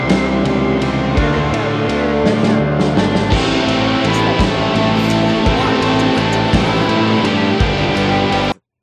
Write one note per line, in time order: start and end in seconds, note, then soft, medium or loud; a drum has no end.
0.00 0.78 C3 medium
0.00 1.13 C3 medium
0.00 1.14 E3 medium
0.00 0.79 G3 medium
0.00 1.14 G3 medium
0.00 0.79 C4 medium
0.00 1.17 C4 medium
0.00 1.15 E4 loud
0.00 1.15 G4 medium
0.00 1.13 C5 medium
0.00 1.14 E5 medium
0.00 1.50 C6 loud
0.00 3.27 C6 medium
0.09 0.43 C2 medium
0.09 snare loud
0.09 ride loud
0.45 1.17 C#2 medium
0.45 ride medium
0.79 1.14 C3 medium
0.79 1.15 G3 medium
0.79 1.16 C4 medium
0.79 ride medium
1.14 1.51 D2 medium
1.14 2.93 D3 medium
1.14 3.29 D3 medium
1.14 2.93 A3 loud
1.14 3.29 A3 medium
1.14 2.94 D4 loud
1.14 3.30 D4 medium
1.14 3.30 F4 medium
1.14 3.28 A4 medium
1.14 3.28 D5 medium
1.14 3.29 F5 medium
1.14 kick loud
1.14 ride medium
1.51 1.86 A2 loud
1.51 ride medium
1.88 2.22 D2 medium
1.88 ride medium
2.24 2.58 A2 medium
2.24 snare medium
2.43 snare medium
2.60 2.94 D2 medium
2.80 snare medium
2.95 3.30 G#1 medium
2.95 3.30 D3 medium
2.95 3.30 A3 medium
2.95 3.29 D4 medium
2.95 3.31 D4 medium
2.95 3.31 D5 medium
2.95 snare loud
3.15 snare medium
3.30 3.59 A1 medium
3.30 5.43 A2 loud
3.30 3.66 A2 loud
3.30 3.67 E3 loud
3.30 5.44 E3 loud
3.30 3.67 A3 loud
3.30 5.44 A3 loud
3.30 3.68 C4 loud
3.30 3.68 E4 loud
3.30 7.57 G4 medium
3.30 7.57 A4 medium
3.30 7.57 E5 medium
3.30 7.56 A5 medium
3.30 kick loud
3.30 crash loud
3.36 4.01 C4 medium
3.36 4.01 C5 medium
3.67 3.94 A1 medium
3.67 4.03 A2 medium
3.67 4.03 E3 medium
3.67 4.04 A3 medium
3.67 4.04 C4 loud
3.67 4.05 E4 loud
3.67 ride medium
4.03 4.30 A1 medium
4.03 4.38 A2 medium
4.03 4.38 E3 medium
4.03 4.39 A3 medium
4.03 4.39 C4 medium
4.03 4.39 E4 loud
4.03 ride medium
4.07 4.39 B3 medium
4.07 4.43 B4 medium
4.39 4.66 A1 medium
4.39 4.73 A2 medium
4.39 4.74 E3 medium
4.39 4.74 A3 loud
4.39 4.75 C4 medium
4.39 4.75 E4 loud
4.39 kick medium
4.39 snare loud
4.39 ride loud
4.43 4.75 A3 medium
4.43 4.75 A4 loud
4.75 5.29 A1 loud
4.75 5.08 A2 medium
4.75 5.09 E3 medium
4.75 5.10 A3 medium
4.75 5.44 A3 medium
4.75 5.10 C4 loud
4.75 5.10 E4 loud
4.75 ride medium
4.79 5.50 A4 loud
5.10 5.44 A2 medium
5.10 5.44 E3 medium
5.10 5.45 A3 medium
5.10 5.45 C4 loud
5.10 5.45 E4 loud
5.10 ride medium
5.45 5.73 A1 loud
5.45 7.58 A2 medium
5.45 5.80 A2 medium
5.45 5.80 E3 loud
5.45 7.58 E3 loud
5.45 5.81 A3 loud
5.45 7.59 A3 loud
5.45 5.80 C4 loud
5.45 5.80 C4 medium
5.45 5.81 E4 loud
5.45 5.84 C5 loud
5.45 kick loud
5.45 ride loud
5.81 6.09 A1 loud
5.81 6.14 A2 medium
5.81 6.15 E3 medium
5.81 6.15 A3 loud
5.81 6.16 C4 loud
5.81 6.16 E4 loud
5.81 ride medium
5.85 6.17 C4 medium
5.85 6.18 C5 medium
6.15 6.44 A1 loud
6.15 6.51 A2 medium
6.15 6.51 E3 medium
6.15 6.51 A3 loud
6.15 6.52 C4 medium
6.15 6.52 E4 medium
6.15 ride medium
6.21 6.53 D4 medium
6.21 6.56 D5 medium
6.52 6.80 A1 loud
6.52 6.87 A2 medium
6.52 6.87 E3 medium
6.52 6.88 A3 medium
6.52 6.88 C4 loud
6.52 6.89 E4 loud
6.52 kick medium
6.52 snare loud
6.52 ride loud
6.58 7.23 E4 medium
6.58 7.11 E5 loud
6.88 7.23 A2 medium
6.88 7.16 A2 loud
6.88 7.23 E3 medium
6.88 7.24 A3 medium
6.88 7.25 C4 medium
6.88 7.25 E4 medium
6.88 ride medium
7.11 7.26 D5 loud
7.24 7.51 G2 medium
7.24 7.58 A2 medium
7.24 7.58 E3 medium
7.24 7.58 A3 loud
7.24 7.59 C4 medium
7.24 7.59 E4 loud
7.24 7.58 G4 medium
7.24 7.63 G5 loud
7.24 ride medium
7.59 7.87 G1 loud
7.59 8.52 G2 medium
7.59 7.94 G2 loud
7.59 8.52 D3 loud
7.59 7.95 D3 loud
7.59 8.52 F3 loud
7.59 8.52 F3 medium
7.59 7.95 G3 loud
7.59 8.52 G3 loud
7.59 7.95 B3 loud
7.59 7.96 D4 loud
7.59 8.52 B4 medium
7.59 8.52 D5 medium
7.59 8.52 G5 medium
7.59 kick loud
7.59 ride loud
7.63 8.52 G4 loud
7.63 8.52 G5 loud
7.95 8.23 G1 loud
7.95 8.30 G2 medium
7.95 8.30 D3 medium
7.95 8.31 G3 loud
7.95 8.31 B3 loud
7.95 8.32 D4 medium
7.95 ride medium
8.31 8.52 G1 medium
8.31 8.52 G2 medium
8.31 8.52 D3 medium
8.31 8.52 G3 loud
8.31 8.52 B3 medium
8.31 8.52 D4 loud
8.31 ride medium